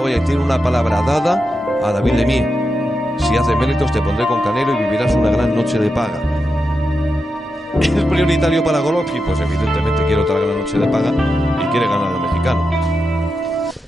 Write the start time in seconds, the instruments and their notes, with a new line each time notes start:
Already playing: upright piano D3 A3 C4 E4 F4, analog synth pad D4 E5 C6
0.16 fingered electric bass E2
0.90 upright piano A5
1.14 upright piano G5
1.29 upright piano F5
1.52 upright piano E5
1.67 upright piano C5
2.02 fingered electric bass C2, upright piano C3 G3 A#3, analog synth pad D#4 D5 A#5
2.07 upright piano C4 D#4, clean electric guitar D#4
3.19 fingered electric bass D2, clean electric guitar F4
3.60 clean electric guitar G4
4.20 clean electric guitar F4
4.74 clean electric guitar D#4
5.05 fingered electric bass C2, upright piano C3 G3
5.09 upright piano A#3 C4 D#4
6.23 fingered electric bass D2
7.74 fingered electric bass D2, upright piano D3 F3 A3, analog synth pad D4 E5 C6
7.79 upright piano C4 E4
8.15 clean electric guitar E4
9.27 fingered electric bass D2
9.67 clean electric guitar A4
10.75 upright piano D3 E3 A3
10.80 upright piano C3 C4 E5, analog synth pad B5
11.17 fingered electric bass D2, clean electric guitar G4
11.58 clean electric guitar F4
12.31 fingered electric bass E2
12.72 clean electric guitar E4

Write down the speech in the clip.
Hoya tiene una palabra dada a David Lemie. Si hace méritos te pondré con Canelo y vivirás una gran noche de paga. ¿Es prioritario para Golovkin? Pues evidentemente quiere otra gran noche de paga y quiere ganar al mexicano.